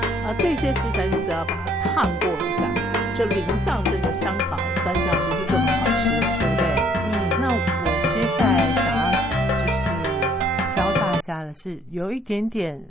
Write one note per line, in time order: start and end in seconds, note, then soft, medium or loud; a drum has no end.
0.00 0.52 G1 loud
0.00 0.38 A#3 medium
0.00 high bongo medium
0.00 high conga soft
0.00 maracas medium
0.21 high conga soft
0.21 maracas soft
0.39 0.57 D4 medium
0.39 high bongo medium
0.39 high conga medium
0.39 claves medium
0.39 maracas soft
0.57 1.08 C2 loud
0.57 0.75 G4 medium
0.57 high bongo soft
0.57 high conga soft
0.57 maracas medium
0.75 0.94 A#4 medium
0.75 high bongo medium
0.75 high conga soft
0.75 maracas medium
0.94 1.30 G4 medium
0.94 high bongo soft
0.94 high conga soft
0.94 claves medium
0.94 maracas soft
1.12 1.97 F2 loud
1.12 high bongo soft
1.12 low bongo medium
1.12 high conga medium
1.12 maracas soft
1.30 1.66 C5 medium
1.30 high bongo soft
1.30 maracas medium
1.48 high bongo medium
1.48 high conga soft
1.48 claves medium
1.48 maracas medium
1.67 2.02 G4 medium
1.67 high conga soft
1.67 maracas soft
1.85 high bongo medium
1.85 high conga medium
1.85 maracas soft
2.03 2.54 D2 loud
2.03 2.21 C5 medium
2.03 high bongo soft
2.03 high conga medium
2.03 maracas medium
2.21 2.39 A4 medium
2.21 high bongo medium
2.21 high conga soft
2.21 claves medium
2.21 maracas medium
2.40 2.75 F4 medium
2.40 high bongo soft
2.40 high conga soft
2.40 maracas soft
2.57 3.43 G1 medium
2.57 high bongo soft
2.57 low bongo medium
2.57 high conga medium
2.57 maracas soft
2.76 2.93 A#3 medium
2.76 high bongo soft
2.76 high conga medium
2.76 claves medium
2.76 maracas medium
2.94 3.30 A#3 medium
2.94 high bongo medium
2.94 high conga soft
2.94 maracas medium
3.12 high conga soft
3.12 maracas soft
3.30 3.48 D4 medium
3.30 high bongo medium
3.30 high conga medium
3.30 claves medium
3.30 maracas soft
3.48 4.00 C2 loud
3.48 3.67 G4 medium
3.48 high bongo medium
3.48 high conga soft
3.48 maracas medium
3.67 3.85 A#4 medium
3.67 high conga soft
3.67 maracas medium
3.85 4.21 G4 medium
3.85 low bongo loud
3.85 high conga soft
3.85 claves medium
3.85 maracas soft
4.03 4.89 F2 loud
4.03 low bongo medium
4.03 high conga medium
4.03 maracas soft
4.21 4.40 C5 medium
4.21 low bongo medium
4.21 maracas medium
4.39 cowbell loud
4.39 high conga soft
4.39 claves medium
4.39 maracas medium
4.58 4.93 C4 medium
4.58 high conga soft
4.58 maracas soft
4.76 cowbell medium
4.76 high conga medium
4.76 maracas soft
4.94 5.45 D2 loud
4.94 5.46 F3 medium
4.94 5.30 F4 medium
4.94 5.47 D5 medium
4.94 high conga soft
4.94 maracas medium
5.12 cowbell loud
5.12 high conga soft
5.12 low conga loud
5.12 claves medium
5.12 maracas medium
5.31 5.66 A4 medium
5.31 high conga soft
5.31 maracas soft
5.49 6.34 G1 loud
5.49 5.83 C4 medium
5.49 5.84 G5 loud
5.49 cowbell medium
5.49 high conga medium
5.49 maracas soft
5.67 5.85 D4 medium
5.67 cowbell medium
5.67 claves medium
5.67 maracas medium
5.85 6.21 A#3 medium
5.85 6.03 A#3 medium
5.85 6.03 F5 loud
5.85 cowbell loud
5.85 high conga soft
5.85 maracas medium
6.03 6.40 A#3 medium
6.03 6.43 F5 medium
6.03 high conga soft
6.03 maracas soft
6.22 6.40 D4 medium
6.22 cowbell medium
6.22 high conga medium
6.22 claves medium
6.22 maracas soft
6.40 6.74 C2 loud
6.40 7.13 G3 medium
6.40 6.76 G4 medium
6.40 7.14 E5 medium
6.40 cowbell medium
6.40 high conga soft
6.40 maracas medium
6.58 cowbell loud
6.58 high conga soft
6.58 maracas medium
6.76 6.94 E2 medium
6.76 7.12 A#4 medium
6.76 high conga soft
6.76 claves medium
6.76 maracas soft
6.94 7.80 F2 loud
6.94 cowbell medium
6.94 high conga medium
6.94 maracas soft
7.12 7.49 G4 medium
7.12 cowbell medium
7.12 maracas medium
7.31 cowbell loud
7.31 high conga soft
7.31 claves medium
7.31 maracas medium
7.49 7.85 C4 medium
7.49 high conga soft
7.49 maracas soft
7.67 cowbell medium
7.67 high conga medium
7.67 maracas soft
7.85 8.36 D2 loud
7.85 8.37 F3 medium
7.85 8.21 F4 medium
7.85 8.40 D5 medium
7.85 high conga soft
7.85 maracas medium
8.04 cowbell loud
8.04 high conga soft
8.04 low conga medium
8.04 claves medium
8.04 maracas loud
8.22 8.58 A4 medium
8.22 high conga soft
8.22 low conga medium
8.22 maracas soft
8.39 9.25 G1 loud
8.39 8.76 C4 medium
8.39 8.78 G5 loud
8.39 cowbell medium
8.39 high conga medium
8.39 maracas soft
8.58 8.76 D4 medium
8.58 cowbell medium
8.58 high conga medium
8.58 claves medium
8.58 maracas medium
8.76 8.92 A#3 medium
8.76 9.12 A#3 medium
8.76 8.94 F5 loud
8.76 cowbell loud
8.76 high conga soft
8.76 maracas medium
8.94 9.28 A#3 medium
8.94 9.29 G5 loud
8.94 high conga soft
8.94 maracas soft
9.13 9.31 D4 medium
9.13 cowbell medium
9.13 high conga loud
9.13 claves medium
9.13 maracas soft
9.31 9.82 C2 loud
9.31 10.00 G3 medium
9.31 9.67 G4 medium
9.31 10.00 E5 medium
9.31 cowbell medium
9.31 high conga soft
9.31 maracas medium
9.49 cowbell loud
9.49 high conga soft
9.49 maracas medium
9.68 10.03 A#4 medium
9.68 high conga soft
9.68 claves medium
9.68 maracas soft
9.85 10.71 F2 medium
9.85 cowbell medium
9.85 high conga medium
9.85 maracas soft
10.04 10.40 G4 medium
10.04 cowbell medium
10.04 maracas medium
10.22 cowbell medium
10.22 high conga soft
10.22 claves medium
10.22 maracas medium
10.40 10.76 C4 medium
10.40 high conga soft
10.40 maracas soft
10.59 cowbell medium
10.59 high conga loud
10.59 maracas soft
10.77 11.21 D2 loud
10.77 11.21 F3 medium
10.77 11.12 F4 medium
10.77 11.21 D5 medium
10.77 high conga soft
10.77 maracas medium
10.95 cowbell loud
10.95 high conga soft
10.95 low conga medium
10.95 claves medium
10.95 maracas medium
11.13 11.21 A4 medium
11.13 high conga soft
11.13 low conga medium
11.13 maracas soft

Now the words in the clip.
啊这些食材，你只要把它烫过一下。就淋上这个香草酸酱，其实就很好吃了，对不对？对，嗯，那我接下来想要就是教大家的是有一点点